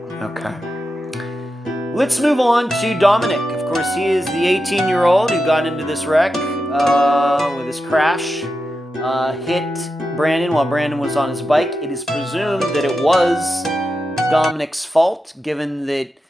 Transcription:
Already playing: B3 E4 G4
0.10 E3
0.62 B3 E4 G4
1.13 B2
1.65 B3 E4 G4
2.18 B3 E4 G4
2.70 B2 E5
3.21 B3 D4 F#4 D5
3.73 F#2 F#5
4.24 F#3 B3 D4 G5
4.77 B2 F#5
5.28 B3 D4 F#4 E5
5.81 F#2
6.34 B3 D4 F#4 D5
6.80 D5
6.85 B3 D4 F#4 C#5
7.38 E3 B4
7.90 E4 F#4 G4
8.42 B2
8.94 E4 F#4 G4
9.47 E3
10.00 E4 F#4 G4
10.51 B2
11.03 E4 F#4 G4
11.57 E4 F#4 G4
12.08 B2 E5
12.59 D#4 F#4 B4 D5
12.68 D5
12.74 D5
12.81 D5
12.89 D5
12.98 D5
13.12 F#2 F#5
13.64 F#3 D#4 B4 G5
14.16 B2 F#5
14.44 F#5

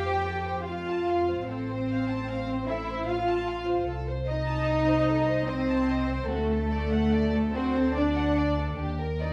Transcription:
Already playing: F2 G4 G5
0.06 C5
0.26 A4
0.47 C5
0.65 F4 F5
0.88 A5
1.09 F5
1.29 C5
1.47 A1 C4 A4 C5
1.69 C5
1.90 F5
2.08 A5
2.29 F5
2.50 C5
2.67 E4 A4 E5
2.88 C5
3.08 F4 F5
3.29 A5
3.47 F5
3.67 C5
3.87 C2 A4
4.07 C5
4.26 D#4 D#5
4.46 A5
4.66 D#5
4.87 C5
5.07 A4
5.28 C5
5.47 C4 C5 D#5
5.69 A5
5.89 D#5
6.10 C5
6.29 D2 A3 F#4 A4
6.51 A4
6.71 D5
6.92 F#5
7.12 D5
7.35 A4
7.55 C4 F#4 C5
7.77 A4
7.96 D4 D5
8.16 F#5
8.37 D5
8.58 A4
8.79 D#2 G4
8.99 A#4
9.22 D#4 D5 D#5

